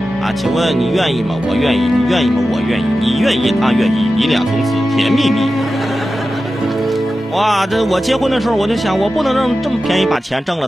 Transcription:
0.00 1.39 C#2 medium
0.00 1.41 B2 medium
0.00 1.43 C#3 medium
0.00 0.48 G3 medium
0.00 0.44 A3 medium
0.00 1.39 A3 medium
0.00 1.40 C#4 medium
0.00 0.45 E4 medium
0.44 0.97 F#3 medium
0.44 1.53 A3 medium
0.44 1.92 B3 medium
0.44 1.43 E4 medium
0.96 1.46 E3 medium
1.42 4.45 E2 medium
1.42 4.42 D3 medium
1.42 4.43 G3 medium
1.42 2.47 B3 loud
1.42 3.42 D4 medium
1.42 7.67 E4 medium
1.92 3.42 B3 medium
2.45 3.33 A3 medium
3.33 3.46 B3 medium
3.43 4.57 G3 medium
3.43 4.22 A3 loud
3.43 4.57 B3 medium
3.43 4.46 D4 medium
4.21 4.48 B3 medium
4.46 7.71 A2 medium
4.46 7.68 C#3 medium
4.46 7.68 A3 medium
4.46 6.61 C#4 loud
4.46 6.62 E4 medium
4.99 6.60 C#4 soft
6.61 9.83 A3 medium
6.61 7.82 C#4 medium
6.61 7.71 E4 medium
7.71 10.16 D2 medium
7.71 10.16 D3 medium
7.71 10.16 A3 medium
7.71 8.76 E4 medium
7.71 10.16 E4 medium
8.25 9.83 D4 soft
8.71 8.79 B3 medium
8.77 9.85 A3 medium
8.77 9.83 E4 medium
9.83 10.16 A3 medium
9.83 10.16 D4 medium
9.83 10.16 E4 medium

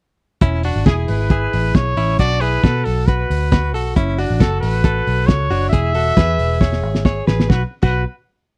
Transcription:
0.41 0.70 E1 loud
0.41 0.64 C#4 medium
0.41 0.64 E4 medium
0.41 kick medium
0.41 closed hi-hat medium
0.63 0.87 D4 medium
0.63 0.86 F#4 medium
0.63 open hi-hat medium
0.76 0.85 G#1 medium
0.86 1.05 E1 medium
0.86 1.28 E4 medium
0.86 0.96 G#4 medium
0.86 1.28 G#4 medium
0.86 kick loud
0.86 snare loud
0.86 closed hi-hat medium
1.08 1.46 G#1 medium
1.08 1.77 B4 medium
1.08 open hi-hat medium
1.30 1.93 E4 medium
1.30 1.93 G#4 medium
1.30 kick loud
1.30 closed hi-hat medium
1.53 1.72 A1 medium
1.53 open hi-hat medium
1.75 2.19 C#5 loud
1.75 kick loud
1.75 snare loud
1.75 closed hi-hat medium
1.97 2.16 A1 medium
1.97 2.19 C#4 medium
1.97 2.19 E4 medium
1.97 open hi-hat medium
2.19 2.57 B1 loud
2.19 2.42 D4 medium
2.19 2.41 F#4 loud
2.19 2.42 D5 loud
2.19 kick medium
2.19 closed hi-hat medium
2.41 2.64 E4 medium
2.41 2.63 G#4 medium
2.41 2.86 B4 loud
2.41 open hi-hat medium
2.64 2.82 B2 medium
2.64 3.05 F#4 medium
2.64 3.05 A4 medium
2.64 kick loud
2.64 snare loud
2.64 closed hi-hat medium
2.84 3.24 B1 medium
2.84 3.08 A4 medium
2.84 open hi-hat medium
3.07 3.50 F#4 medium
3.07 3.73 B4 medium
3.07 3.49 B4 medium
3.07 kick loud
3.07 closed hi-hat medium
3.30 3.74 D2 medium
3.30 open hi-hat medium
3.52 3.74 F#4 medium
3.52 3.74 B4 medium
3.52 kick loud
3.52 snare loud
3.52 closed hi-hat medium
3.74 3.93 B1 medium
3.74 3.96 F#4 medium
3.74 3.96 A4 medium
3.74 open hi-hat medium
3.96 4.24 F#1 loud
3.96 4.18 C#4 medium
3.96 4.18 E4 medium
3.96 kick loud
3.96 closed hi-hat medium
4.18 4.41 D4 medium
4.18 4.40 F#4 medium
4.18 open hi-hat medium
4.30 4.39 A1 medium
4.40 4.59 F#1 medium
4.40 4.82 F#4 medium
4.40 4.60 A4 medium
4.40 4.82 A4 medium
4.40 kick loud
4.40 snare loud
4.40 closed hi-hat medium
4.61 5.00 A1 loud
4.61 5.28 B4 medium
4.61 open hi-hat medium
4.84 5.47 F#4 medium
4.84 5.47 A4 medium
4.84 kick loud
4.84 closed hi-hat medium
5.07 5.26 B1 medium
5.07 open hi-hat medium
5.26 5.47 C#2 medium
5.26 5.69 C#5 loud
5.26 kick loud
5.26 snare loud
5.26 closed hi-hat medium
5.50 5.69 F#1 medium
5.50 5.73 D4 medium
5.50 5.73 F#4 medium
5.50 open hi-hat medium
5.70 6.10 E1 loud
5.70 5.95 G#4 loud
5.70 7.22 E5 loud
5.70 kick medium
5.70 closed hi-hat medium
5.74 5.95 E4 medium
5.94 6.17 F#4 medium
5.94 6.17 A4 medium
5.94 open hi-hat medium
6.17 6.36 E2 medium
6.17 6.59 G#4 medium
6.17 6.59 B4 medium
6.17 kick loud
6.17 snare loud
6.17 closed hi-hat medium
6.38 6.83 E1 medium
6.38 open hi-hat medium
6.61 7.03 G#4 medium
6.61 7.03 C#5 medium
6.61 kick loud
6.61 snare medium
6.73 snare medium
6.83 7.21 G#1 medium
6.95 snare medium
7.05 7.27 G#4 medium
7.05 7.27 C#5 medium
7.05 kick loud
7.05 snare medium
7.27 7.47 A1 medium
7.27 7.49 G#4 medium
7.27 7.50 B4 medium
7.27 snare loud
7.40 snare medium
7.50 7.62 B1 loud
7.50 7.62 F#4 medium
7.50 7.62 B4 medium
7.50 kick loud
7.50 snare medium
7.82 8.04 B1 loud
7.82 8.04 F#4 medium
7.82 8.04 B4 medium
7.82 kick loud
7.82 crash medium

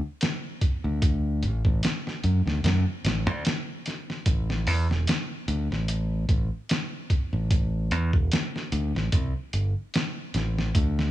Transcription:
0.21 snare loud
0.21 closed hi-hat medium
0.61 kick loud
0.61 closed hi-hat medium
0.84 1.44 D2 medium
1.02 kick loud
1.02 closed hi-hat medium
1.43 1.62 A1 medium
1.43 closed hi-hat medium
1.65 1.81 A1 medium
1.65 kick medium
1.83 snare loud
1.83 closed hi-hat medium
2.07 snare soft
2.24 2.43 F#2 medium
2.24 closed hi-hat medium
2.46 2.64 D2 medium
2.46 snare soft
2.64 2.84 F#2 loud
2.64 snare loud
2.64 closed hi-hat medium
3.05 3.27 A1 medium
3.05 snare loud
3.05 closed hi-hat medium
3.27 3.43 D2 medium
3.45 snare loud
3.45 closed hi-hat medium
3.86 snare soft
3.86 closed hi-hat medium
4.10 snare soft
4.26 4.67 A1 loud
4.26 kick loud
4.26 closed hi-hat medium
4.50 snare medium
4.67 4.86 E2 medium
4.67 open hi-hat medium
4.89 5.05 E1 medium
4.89 snare soft
5.07 snare loud
5.07 closed hi-hat medium
5.48 5.67 D2 loud
5.48 closed hi-hat medium
5.71 6.26 A1 medium
5.71 snare soft
5.88 closed hi-hat medium
6.29 6.49 A1 medium
6.29 kick loud
6.29 closed hi-hat medium
6.69 snare loud
6.69 closed hi-hat medium
7.10 kick loud
7.10 closed hi-hat medium
7.33 7.92 A1 medium
7.51 kick loud
7.51 closed hi-hat medium
7.91 8.11 E2 medium
7.91 closed hi-hat medium
8.13 8.29 E1 medium
8.13 kick medium
8.32 snare loud
8.32 closed hi-hat medium
8.56 snare soft
8.72 8.92 D2 medium
8.72 closed hi-hat medium
8.95 9.12 A1 medium
8.95 snare medium
9.12 9.32 C2 loud
9.12 kick loud
9.12 closed hi-hat medium
9.53 9.73 G1 medium
9.53 closed hi-hat medium
9.94 snare loud
9.94 closed hi-hat medium
10.34 10.70 A1 medium
10.34 snare soft
10.34 closed hi-hat medium
10.58 snare soft
10.75 11.11 D2 loud
10.75 kick loud
10.75 closed hi-hat medium
10.99 snare medium

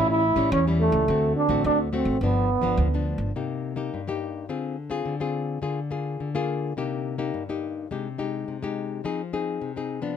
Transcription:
0.00 0.31 A1 loud
0.00 0.50 A2 medium
0.00 0.22 G3 medium
0.00 0.23 C#4 medium
0.00 0.23 E4 medium
0.11 0.50 E4 loud
0.36 0.49 A1 medium
0.36 0.61 G3 medium
0.36 0.61 C#4 medium
0.36 0.61 E4 medium
0.52 0.88 E2 loud
0.52 1.06 E3 medium
0.52 0.65 C#4 medium
0.68 1.05 G3 medium
0.68 1.05 C#4 medium
0.68 1.05 E4 medium
0.80 1.33 A3 medium
0.92 1.05 C#2 medium
1.08 1.32 D2 loud
1.08 1.63 D3 medium
1.08 1.47 A3 medium
1.08 1.47 C4 medium
1.08 1.47 F#4 medium
1.36 1.63 D4 medium
1.49 1.62 A1 medium
1.49 1.88 A3 medium
1.49 1.88 C4 medium
1.49 1.88 F#4 medium
1.64 2.01 D2 medium
1.64 2.19 A2 medium
1.64 1.78 D4 medium
1.93 2.17 A3 medium
1.93 2.23 C4 medium
1.93 2.17 C4 medium
1.93 2.17 F#4 medium
2.05 2.18 A1 medium
2.21 2.57 G1 medium
2.21 2.76 G2 medium
2.21 2.49 F3 medium
2.21 3.07 B3 medium
2.21 2.49 B3 medium
2.21 2.49 D4 medium
2.61 2.75 G1 medium
2.61 2.87 F3 medium
2.61 2.87 B3 medium
2.61 2.88 D4 medium
2.77 3.14 D2 medium
2.77 3.33 D3 medium
2.94 3.31 F3 medium
2.94 3.31 B3 medium
2.94 3.32 D4 medium
3.18 3.31 G1 medium
3.36 3.89 C3 medium
3.36 3.73 A#3 medium
3.36 3.74 D#4 soft
3.36 3.74 G4 medium
3.76 4.01 A#3 medium
3.76 4.01 D#4 medium
3.76 4.01 G4 medium
3.94 4.47 G2 medium
4.07 4.45 A#3 medium
4.07 4.45 D#4 medium
4.07 4.45 G4 medium
4.49 5.03 D3 medium
4.49 4.75 C4 medium
4.49 4.76 F4 medium
4.49 4.76 G#4 medium
4.90 5.14 C4 medium
4.90 5.14 F4 medium
4.90 5.15 G#4 medium
5.05 5.59 D3 medium
5.20 5.58 C4 medium
5.20 5.58 F4 medium
5.20 5.58 G#4 medium
5.62 6.16 D3 medium
5.62 5.79 A#3 soft
5.62 5.79 F4 medium
5.62 5.79 G#4 medium
5.91 6.29 A#3 medium
5.91 6.29 F4 medium
5.91 6.29 G#4 medium
6.20 6.74 D3 medium
6.35 6.72 A#3 medium
6.35 6.72 F4 medium
6.35 6.72 G#4 medium
6.77 7.31 C3 medium
6.77 7.15 A#3 medium
6.77 7.15 D#4 medium
6.77 7.15 G4 medium
7.18 7.42 A#3 medium
7.18 7.42 D#4 medium
7.18 7.43 G4 medium
7.34 7.87 G2 medium
7.49 7.86 A#3 medium
7.49 7.86 D#4 medium
7.49 7.87 G4 medium
7.91 8.44 C3 medium
7.91 8.07 G#3 medium
7.91 8.07 D#4 medium
7.91 8.08 G4 medium
8.18 8.56 G#3 medium
8.18 8.57 D#4 medium
8.18 8.57 G4 medium
8.48 9.01 C3 medium
8.63 9.00 G#3 medium
8.63 9.00 D#4 medium
8.63 9.00 G4 medium
9.04 9.58 F3 medium
9.04 9.21 C4 medium
9.04 9.21 D#4 medium
9.04 9.21 G#4 medium
9.33 9.71 C4 medium
9.33 9.71 D#4 medium
9.33 9.71 G#4 medium
9.61 10.15 C3 medium
9.76 9.99 C4 medium
9.76 10.00 D#4 medium
9.76 10.00 G#4 medium
10.02 10.16 F3 medium
10.02 10.16 B3 medium
10.02 10.16 D4 medium

